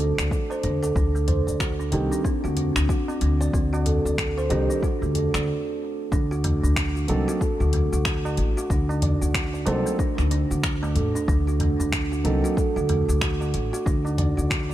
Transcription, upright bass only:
Already playing: D2
0.18 D2
0.64 D2
0.96 D2
1.48 D2
1.93 C2
2.44 D2
2.76 D2
3.21 D2
3.54 D2
4.05 D2
4.51 C2
5.02 D2
5.34 D2
6.12 D2
6.63 D2
7.09 C2
7.60 D2
7.92 D2
8.38 A1
8.70 D2
9.21 D2
9.67 C2
10.19 D2
10.51 D2
10.96 A1
11.28 D2
11.80 D2
12.25 C2
12.76 D2
13.09 D2
13.54 A1
13.86 D2
14.38 D2

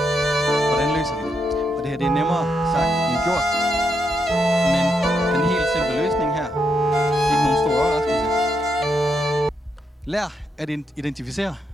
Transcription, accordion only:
Already playing: B4
0.46 A4
1.24 F4
2.01 G#4
4.29 A4
5.03 B4
5.80 A4
6.56 G#4
7.30 A4

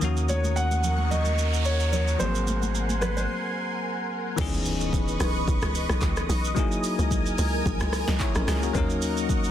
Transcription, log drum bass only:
4.38 C#2
5.20 B1
5.48 B1
5.62 C#2
5.90 B1
6.02 C#2
6.29 B1
6.99 C#2
7.38 C#2
7.66 A#1
7.81 C#2
8.08 C#2
8.35 A#1
8.47 C#2
8.75 D#2

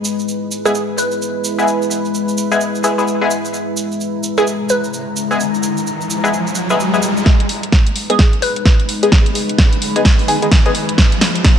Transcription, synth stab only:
0.66 G#3 B3 E4 G#4
1.58 G#3 B3 E4 G#4
2.52 G#3 B3 E4 G#4
2.84 G#3 B3 E4 G#4
2.98 G#3 B3 E4 G#4
3.21 G#3 B3 E4 G#4
4.38 G#3 B3 E4 G#4
5.31 G#3 B3 E4 G#4
6.24 G#3 B3 E4 G#4
6.70 G#3 B3 E4 G#4
6.94 G#3 B3 E4 G#4
8.10 G#3 B3 D#4 G#4
9.03 G#3 B3 D#4 G#4
9.96 G#3 B3 D#4 G#4
10.28 G#3 B3 D#4 G#4
10.42 G#3 B3 D#4 G#4
10.66 G#3 B3 D#4 G#4

